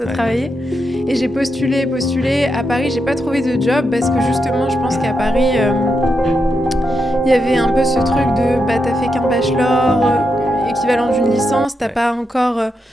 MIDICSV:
0, 0, Header, 1, 2, 480
1, 0, Start_track
1, 0, Key_signature, -4, "minor"
1, 0, Tempo, 662983
1, 24, Time_signature, 3, 2, 24, 8
1, 983, Tempo, 634249
1, 1943, Tempo, 684932
1, 3383, Tempo, 664452
1, 4823, Tempo, 641711
1, 6743, Tempo, 615385
1, 8622, End_track
2, 0, Start_track
2, 0, Title_t, "Upright piano"
2, 0, Program_c, 0, 0
2, 26, Note_on_c, 0, 41, 37
2, 161, Control_c, 0, 64, 127
2, 191, Note_on_c, 0, 48, 32
2, 362, Note_on_c, 0, 60, 28
2, 450, Note_off_c, 0, 48, 0
2, 518, Note_on_c, 0, 65, 35
2, 614, Note_off_c, 0, 60, 0
2, 679, Note_on_c, 0, 68, 44
2, 769, Note_off_c, 0, 65, 0
2, 835, Note_on_c, 0, 65, 33
2, 925, Note_off_c, 0, 68, 0
2, 1000, Note_on_c, 0, 60, 30
2, 1082, Note_off_c, 0, 65, 0
2, 1157, Note_on_c, 0, 48, 35
2, 1248, Note_off_c, 0, 60, 0
2, 1307, Note_on_c, 0, 60, 39
2, 1407, Note_off_c, 0, 48, 0
2, 1435, Note_off_c, 0, 41, 0
2, 1466, Note_off_c, 0, 60, 0
2, 1475, Note_on_c, 0, 41, 47
2, 1477, Control_c, 0, 64, 0
2, 1610, Control_c, 0, 64, 127
2, 1634, Note_on_c, 0, 48, 39
2, 1793, Note_on_c, 0, 60, 38
2, 1884, Note_off_c, 0, 48, 0
2, 1949, Note_on_c, 0, 64, 42
2, 2038, Note_off_c, 0, 60, 0
2, 2098, Note_on_c, 0, 70, 48
2, 2189, Note_off_c, 0, 64, 0
2, 2251, Note_on_c, 0, 64, 39
2, 2346, Note_off_c, 0, 70, 0
2, 2420, Note_on_c, 0, 60, 38
2, 2509, Note_off_c, 0, 64, 0
2, 2584, Note_on_c, 0, 48, 36
2, 2683, Note_off_c, 0, 60, 0
2, 2758, Note_on_c, 0, 60, 33
2, 2849, Note_off_c, 0, 48, 0
2, 2886, Note_off_c, 0, 41, 0
2, 2915, Note_off_c, 0, 60, 0
2, 2918, Note_on_c, 0, 77, 38
2, 2919, Note_on_c, 0, 41, 44
2, 2922, Control_c, 0, 64, 0
2, 3029, Note_on_c, 0, 80, 54
2, 3058, Control_c, 0, 64, 127
2, 3071, Note_on_c, 0, 48, 36
2, 3103, Note_off_c, 0, 77, 0
2, 3151, Note_on_c, 0, 77, 38
2, 3219, Note_off_c, 0, 80, 0
2, 3228, Note_on_c, 0, 60, 34
2, 3271, Note_on_c, 0, 68, 36
2, 3322, Note_off_c, 0, 48, 0
2, 3338, Note_off_c, 0, 77, 0
2, 3381, Note_on_c, 0, 80, 40
2, 3459, Note_off_c, 0, 68, 0
2, 3481, Note_off_c, 0, 60, 0
2, 3504, Note_on_c, 0, 79, 32
2, 3575, Note_off_c, 0, 80, 0
2, 3614, Note_on_c, 0, 80, 39
2, 3624, Note_off_c, 0, 79, 0
2, 3734, Note_on_c, 0, 77, 35
2, 3810, Note_off_c, 0, 80, 0
2, 3864, Note_on_c, 0, 60, 37
2, 3867, Note_on_c, 0, 72, 39
2, 3930, Note_off_c, 0, 77, 0
2, 3994, Note_on_c, 0, 68, 38
2, 4026, Note_on_c, 0, 48, 35
2, 4057, Note_off_c, 0, 72, 0
2, 4109, Note_on_c, 0, 80, 41
2, 4120, Note_off_c, 0, 60, 0
2, 4181, Note_off_c, 0, 68, 0
2, 4191, Note_on_c, 0, 60, 35
2, 4240, Note_on_c, 0, 77, 36
2, 4282, Note_off_c, 0, 48, 0
2, 4300, Note_off_c, 0, 80, 0
2, 4322, Note_off_c, 0, 41, 0
2, 4350, Note_off_c, 0, 60, 0
2, 4354, Note_off_c, 0, 77, 0
2, 4355, Note_on_c, 0, 79, 53
2, 4358, Control_c, 0, 64, 0
2, 4358, Note_on_c, 0, 40, 46
2, 4468, Note_on_c, 0, 72, 44
2, 4493, Control_c, 0, 64, 127
2, 4518, Note_on_c, 0, 52, 38
2, 4544, Note_off_c, 0, 79, 0
2, 4590, Note_on_c, 0, 79, 37
2, 4659, Note_off_c, 0, 72, 0
2, 4659, Note_on_c, 0, 60, 31
2, 4709, Note_on_c, 0, 67, 37
2, 4766, Note_off_c, 0, 52, 0
2, 4778, Note_off_c, 0, 79, 0
2, 4812, Note_on_c, 0, 79, 42
2, 4896, Note_off_c, 0, 67, 0
2, 4915, Note_off_c, 0, 60, 0
2, 4944, Note_on_c, 0, 77, 33
2, 4985, Note_on_c, 0, 60, 38
2, 5009, Note_off_c, 0, 79, 0
2, 5055, Note_on_c, 0, 79, 39
2, 5062, Note_off_c, 0, 77, 0
2, 5169, Note_on_c, 0, 72, 39
2, 5238, Note_off_c, 0, 60, 0
2, 5249, Note_off_c, 0, 79, 0
2, 5298, Note_on_c, 0, 79, 39
2, 5299, Note_on_c, 0, 60, 36
2, 5366, Note_off_c, 0, 72, 0
2, 5415, Note_on_c, 0, 67, 37
2, 5465, Note_on_c, 0, 52, 35
2, 5491, Note_off_c, 0, 79, 0
2, 5545, Note_on_c, 0, 79, 45
2, 5556, Note_off_c, 0, 60, 0
2, 5611, Note_off_c, 0, 67, 0
2, 5619, Note_on_c, 0, 60, 39
2, 5646, Note_on_c, 0, 72, 38
2, 5721, Note_off_c, 0, 52, 0
2, 5737, Note_off_c, 0, 79, 0
2, 5760, Note_off_c, 0, 40, 0
2, 5776, Note_off_c, 0, 72, 0
2, 5783, Note_off_c, 0, 60, 0
2, 5783, Note_on_c, 0, 77, 41
2, 5784, Note_on_c, 0, 41, 48
2, 5798, Control_c, 0, 64, 0
2, 5902, Note_on_c, 0, 80, 52
2, 5909, Control_c, 0, 64, 127
2, 5943, Note_on_c, 0, 48, 38
2, 5978, Note_off_c, 0, 77, 0
2, 6020, Note_on_c, 0, 77, 38
2, 6096, Note_on_c, 0, 60, 34
2, 6097, Note_off_c, 0, 80, 0
2, 6137, Note_on_c, 0, 68, 38
2, 6202, Note_off_c, 0, 48, 0
2, 6216, Note_off_c, 0, 77, 0
2, 6260, Note_on_c, 0, 80, 40
2, 6333, Note_off_c, 0, 68, 0
2, 6356, Note_off_c, 0, 60, 0
2, 6379, Note_on_c, 0, 79, 32
2, 6454, Note_off_c, 0, 80, 0
2, 6501, Note_on_c, 0, 80, 41
2, 6502, Note_off_c, 0, 79, 0
2, 6621, Note_on_c, 0, 77, 44
2, 6693, Note_off_c, 0, 80, 0
2, 6740, Note_on_c, 0, 60, 37
2, 6741, Note_on_c, 0, 72, 40
2, 6813, Note_off_c, 0, 77, 0
2, 6853, Note_on_c, 0, 68, 42
2, 6894, Note_on_c, 0, 48, 38
2, 6935, Note_off_c, 0, 72, 0
2, 6980, Note_on_c, 0, 80, 47
2, 6999, Note_off_c, 0, 60, 0
2, 7051, Note_off_c, 0, 68, 0
2, 7065, Note_on_c, 0, 60, 42
2, 7104, Note_on_c, 0, 77, 43
2, 7156, Note_off_c, 0, 48, 0
2, 7175, Note_off_c, 0, 80, 0
2, 7194, Note_off_c, 0, 41, 0
2, 7222, Note_off_c, 0, 77, 0
2, 7226, Note_off_c, 0, 60, 0
2, 7234, Note_on_c, 0, 77, 45
2, 7237, Note_on_c, 0, 32, 50
2, 7240, Control_c, 0, 64, 0
2, 7351, Note_on_c, 0, 80, 62
2, 7354, Control_c, 0, 64, 127
2, 7389, Note_on_c, 0, 44, 39
2, 7422, Note_off_c, 0, 77, 0
2, 7466, Note_on_c, 0, 77, 42
2, 7540, Note_off_c, 0, 80, 0
2, 7540, Note_on_c, 0, 60, 35
2, 7586, Note_on_c, 0, 68, 41
2, 7642, Note_off_c, 0, 44, 0
2, 7657, Note_off_c, 0, 77, 0
2, 7700, Note_on_c, 0, 80, 49
2, 7775, Note_off_c, 0, 68, 0
2, 7796, Note_off_c, 0, 60, 0
2, 7816, Note_on_c, 0, 79, 37
2, 7892, Note_off_c, 0, 80, 0
2, 7937, Note_on_c, 0, 80, 39
2, 7938, Note_off_c, 0, 79, 0
2, 8058, Note_on_c, 0, 77, 45
2, 8131, Note_off_c, 0, 80, 0
2, 8176, Note_on_c, 0, 72, 41
2, 8181, Note_on_c, 0, 60, 41
2, 8251, Note_off_c, 0, 77, 0
2, 8292, Note_on_c, 0, 68, 41
2, 8335, Note_on_c, 0, 44, 42
2, 8370, Note_off_c, 0, 72, 0
2, 8416, Note_on_c, 0, 80, 48
2, 8437, Note_off_c, 0, 60, 0
2, 8488, Note_off_c, 0, 68, 0
2, 8499, Note_on_c, 0, 60, 43
2, 8534, Note_on_c, 0, 77, 45
2, 8594, Note_off_c, 0, 44, 0
2, 8610, Note_off_c, 0, 80, 0
2, 8622, Note_off_c, 0, 32, 0
2, 8622, Note_off_c, 0, 60, 0
2, 8622, Note_off_c, 0, 77, 0
2, 8622, End_track
0, 0, End_of_file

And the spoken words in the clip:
à travailler. Et j'ai postulé, postulé. À Paris, j'ai pas trouvé de job parce que mhm. justement, je pense qu'à Paris, il y avait un peu ce truc de bah t'as fait qu'un bachelor équivalent d'une licence t'as pas encore